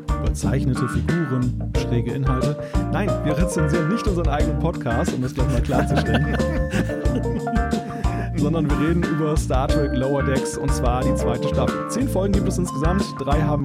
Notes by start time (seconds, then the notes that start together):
Already playing: D#3 A#3 D4 A#4
0.08 D2 D#3 A#3 D4, kick, closed hi-hat
0.27 muted clean electric guitar stroke, kick
0.42 C2 D#3 G3 A3 D4, muted clean electric guitar stroke, closed hi-hat
0.75 D#3 A3 D4, muted fingered electric bass stroke, closed hi-hat
0.94 D#2, muted clean electric guitar stroke, snare
1.08 D#3 A3 D4, snare, closed hi-hat
1.42 A1, muted clean electric guitar stroke, closed hi-hat
1.61 muted clean electric guitar stroke
1.75 A#1 D3 A3 C4 D4 F4 A4 A#4, kick, closed hi-hat
1.92 muted clean electric guitar stroke
2.08 muted clean electric guitar stroke, closed hi-hat
2.26 C2 A3 D4 G4, kick
2.41 D5, muted clean electric guitar stroke, snare, closed hi-hat
2.59 muted clean electric guitar stroke, muted fingered electric bass stroke
2.74 A#1 F3 G3 D4 F4, kick, closed hi-hat
2.92 muted clean electric guitar stroke
3.07 G3 D4 F4 D#5, closed hi-hat
3.29 C5
3.40 muted clean electric guitar stroke, muted fingered electric bass stroke, kick, closed hi-hat
3.52 A#4
3.58 D2 G3 D4 F4
3.73 G3 D4 F4, snare, closed hi-hat
4.06 A#1, muted clean electric guitar stroke, kick, snare, closed hi-hat
4.24 muted clean electric guitar stroke, kick
4.39 C2 D#3 A#3 D4, kick, closed hi-hat
4.58 muted clean electric guitar stroke
4.73 muted clean electric guitar stroke, closed hi-hat
4.90 D#2 D#3 A#3 D#4, closed hi-hat
5.06 muted clean electric guitar stroke, snare, closed hi-hat
5.24 muted clean electric guitar stroke, muted fingered electric bass stroke
5.39 D2 D#3 A#3 D4, kick, closed hi-hat
5.57 muted clean electric guitar stroke, kick
5.72 C2 D#3 G3 A3 D4 F5, muted clean electric guitar stroke, closed hi-hat
5.90 D#2 D#3 A3 D4
6.05 D2 A6, muted clean electric guitar stroke, closed hi-hat
6.24 C2, muted clean electric guitar stroke
6.38 D2 C5, muted clean electric guitar stroke, snare, closed hi-hat
6.56 muted clean electric guitar stroke, kick
6.73 A1, snare, closed hi-hat
6.89 D#3 A3 D4
7.04 A#1 D3 A3 C4 D4 F4 D5, kick, closed hi-hat
7.22 A#4, muted clean electric guitar stroke, closed hi-hat
7.38 muted clean electric guitar stroke, closed hi-hat
7.47 F5
7.55 D2 A3 D4 G4, kick, closed hi-hat
7.71 muted clean electric guitar stroke, snare, closed hi-hat
7.89 muted fingered electric bass stroke, muted clean electric guitar stroke
8.04 A#1 G3 D4 F4, kick, closed hi-hat
8.23 muted clean electric guitar stroke
8.37 F3 G3 D4, closed hi-hat
8.55 muted clean electric guitar stroke
8.69 G3 D4 F4, muted fingered electric bass stroke, kick, closed hi-hat
8.88 D2, muted clean electric guitar stroke
9.02 G3 D4 F4, snare, closed hi-hat
9.36 A#1, muted clean electric guitar stroke, kick, snare, closed hi-hat
9.53 muted clean electric guitar stroke, kick
9.68 C2 D#3 A#3 D4 D#4 D5 G6, kick, closed hi-hat
9.87 muted clean electric guitar stroke
10.02 muted clean electric guitar stroke, closed hi-hat
10.20 D#2 D#3 A#3 D#4
10.35 A#4, muted clean electric guitar stroke, snare, closed hi-hat
10.53 muted fingered electric bass stroke, muted clean electric guitar stroke
10.68 D2 D#3 A#3 D4, kick, closed hi-hat
10.86 muted clean electric guitar stroke, kick
11.00 C2 D#3 G3 A3 D4 C5, muted clean electric guitar stroke, closed hi-hat
11.19 D#3 A3 D4 A4
11.34 muted clean electric guitar stroke, muted fingered electric bass stroke, closed hi-hat
11.45 C5
11.52 D#2, muted clean electric guitar stroke, snare
11.67 D#3 A3 D4, snare, closed hi-hat
12.00 A1, muted clean electric guitar stroke, closed hi-hat
12.18 muted clean electric guitar stroke
12.33 A#1 D3 A3 C4 D4 F4, kick, closed hi-hat
12.51 muted clean electric guitar stroke
12.65 C6, muted clean electric guitar stroke, closed hi-hat
12.83 D2 A3 D4 G4, kick
12.99 muted clean electric guitar stroke, snare, closed hi-hat
13.17 muted clean electric guitar stroke, muted fingered electric bass stroke
13.31 A#1 F3 G3 D4 F4, kick, closed hi-hat
13.49 muted clean electric guitar stroke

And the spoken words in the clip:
überzeichnete Figuren, schräge Inhalte. Nein, wir rezensieren nicht unseren eigenen Podcast, um das gleich mal klarzustellen. Sondern wir reden über Star Trek Lower Decks und zwar die zweite Staffel. Zehn Folgen gibt es insgesamt, drei haben